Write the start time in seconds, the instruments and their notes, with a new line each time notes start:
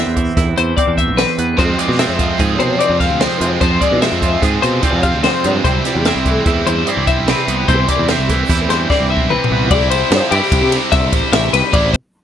Already playing: clean electric guitar E2 B3 C4 E4 E5
0.07 picked electric bass E2
0.16 clean electric guitar E3, kick, closed hi-hat
0.37 picked electric bass E2, clean electric guitar E4, kick, snare, closed hi-hat
0.57 picked electric bass E2, clean electric guitar E2 C5, closed hi-hat
0.77 clean electric guitar C4 D5, kick, closed hi-hat
0.87 picked electric bass E2
0.98 clean electric guitar E5, kick, closed hi-hat
1.08 picked electric bass B1
1.17 clean electric guitar E2 C4 B4, snare, closed hi-hat
1.38 picked electric bass E2, clean electric guitar B3, closed hi-hat
1.57 picked electric bass F2, clean electric guitar F2 C4 C5, overdriven electric guitar F3 G#3 C4 F4, kick, closed hi-hat
1.78 clean electric guitar G#3 D5, overdriven electric guitar G#3 C4 F4, closed hi-hat
1.89 picked electric bass B2
1.98 overdriven electric guitar F3 G#3 C4 F4, clean electric guitar C4 E5, snare, closed hi-hat
2.09 picked electric bass F2
2.18 clean electric guitar F3, overdriven electric guitar G#3 C4 F4, kick, closed hi-hat
2.38 picked electric bass G#2, overdriven electric guitar F3 G#3 C4 F4, clean electric guitar G#4, kick, closed hi-hat
2.59 picked electric bass B2, clean electric guitar C3 C5, overdriven electric guitar F3 G#3 C4 F4, closed hi-hat
2.79 overdriven electric guitar F3 G#3 C4 F4, clean electric guitar C4 D5, closed hi-hat
2.89 picked electric bass F2
2.99 overdriven electric guitar G#3 C4 F4, clean electric guitar F5, kick, snare, closed hi-hat
3.10 picked electric bass D2
3.20 clean electric guitar F2 C4 C5, overdriven electric guitar F3 G#3 C4 F4, snare, closed hi-hat
3.41 picked electric bass F2, clean electric guitar G#3, overdriven electric guitar G#3 C4 F4, closed hi-hat
3.61 clean electric guitar F2 C4 C5, picked electric bass F2, overdriven electric guitar F3 G#3 C4 F4, kick, closed hi-hat
3.81 clean electric guitar G#3 D5, overdriven electric guitar G#3 C4 F4, kick, closed hi-hat
3.92 picked electric bass B2
4.01 overdriven electric guitar F3 G#3 C4 F4, clean electric guitar C4 E5, snare, closed hi-hat
4.12 picked electric bass F2
4.21 clean electric guitar F3, overdriven electric guitar G#3 C4 F4, kick, closed hi-hat
4.41 picked electric bass G#2, overdriven electric guitar F3 G#3 C4 F4, clean electric guitar G#4, kick, closed hi-hat
4.61 picked electric bass B2, clean electric guitar C3 C5, overdriven electric guitar F3 G#3 C4 F4, closed hi-hat
4.82 overdriven electric guitar F3 G#3 C4 F4, clean electric guitar C4 D5, kick, closed hi-hat
4.93 picked electric bass F2
5.02 overdriven electric guitar G#3 C4 F4, clean electric guitar F5, kick, closed hi-hat
5.14 picked electric bass D2
5.23 clean electric guitar F2 C4 C5, overdriven electric guitar F3 G#3 C4 F4, snare, closed hi-hat
5.44 picked electric bass G2, clean electric guitar G#3, overdriven electric guitar G#3 C4 F4, closed hi-hat
5.64 picked electric bass C2, overdriven electric guitar C3 E3 G3 C4 E4, clean electric guitar C3 C4 C5, kick, closed hi-hat
5.85 overdriven electric guitar G3 C4 E4, clean electric guitar D5, snare, closed hi-hat
5.95 picked electric bass E2
6.05 overdriven electric guitar C3 E3 G3 C4 E4, clean electric guitar C4 E5, snare, closed hi-hat
6.16 picked electric bass C2
6.26 clean electric guitar E3, overdriven electric guitar G3 C4 E4, kick, closed hi-hat
6.46 picked electric bass E2, overdriven electric guitar E3 G3 C4 E4, clean electric guitar E4, kick, closed hi-hat
6.66 picked electric bass E2, clean electric guitar G2 C5, overdriven electric guitar C3 E3 G3 C4 E4, closed hi-hat
6.87 overdriven electric guitar E3 G3 C4, clean electric guitar C4 D5, closed hi-hat
6.91 overdriven electric guitar E4
6.97 picked electric bass C2
7.07 overdriven electric guitar G3 C4 E4, clean electric guitar E5, kick, closed hi-hat
7.18 picked electric bass B1
7.27 overdriven electric guitar C3 E3 G3 C4 E4, clean electric guitar C3 C4 B4, snare, closed hi-hat
7.48 picked electric bass C2, overdriven electric guitar G3 C4 E4, clean electric guitar B3, closed hi-hat
7.68 picked electric bass C2, overdriven electric guitar C3 E3 G3 C4 E4, clean electric guitar C3 C4 C5, kick, closed hi-hat
7.88 overdriven electric guitar G3 C4 E4, clean electric guitar D5, kick, closed hi-hat
7.99 picked electric bass E2
8.08 overdriven electric guitar C3 E3 G3 C4 E4, clean electric guitar C4 E5, snare, closed hi-hat
8.19 picked electric bass C2
8.29 clean electric guitar E3, overdriven electric guitar G3 C4 E4, kick, closed hi-hat
8.49 picked electric bass E2, overdriven electric guitar E3 G3 C4 E4, clean electric guitar E4, kick, snare, closed hi-hat
8.69 picked electric bass E2, clean electric guitar G2 C5, overdriven electric guitar C3 E3 G3 C4 E4, snare, closed hi-hat
8.89 overdriven electric guitar E3 G3 C4 E4, clean electric guitar C4 D5, kick, snare
9.00 picked electric bass C2
9.10 overdriven electric guitar G3 C4 E4, clean electric guitar E5
9.17 picked electric bass B1, kick
9.30 clean electric guitar C3 C4 B4, overdriven electric guitar C3 E3 G3 C4 E4, mid tom
9.44 floor tom
9.51 picked electric bass C2, overdriven electric guitar G3 C4 E4, clean electric guitar B3
9.71 picked electric bass C2, overdriven electric guitar C3 G3 C4, clean electric guitar D5, kick, ride
9.75 overdriven electric guitar E4
9.90 clean electric guitar C5, ride
10.11 picked electric bass G2, snare, ride
10.31 picked electric bass G2, overdriven electric guitar C3 G3 C4 E4, clean electric guitar G4, ride
10.52 picked electric bass C2, kick, ride
10.62 picked electric bass C3
10.72 snare, ride
10.92 picked electric bass C2, clean electric guitar E5, kick, snare, ride
11.12 picked electric bass A1, clean electric guitar C5, kick, ride
11.32 picked electric bass A1, clean electric guitar E5, snare, ride
11.53 picked electric bass C2, clean electric guitar B4, snare, ride
11.72 picked electric bass A1, overdriven electric guitar C3 G3 C4 E4, clean electric guitar D5, kick, ride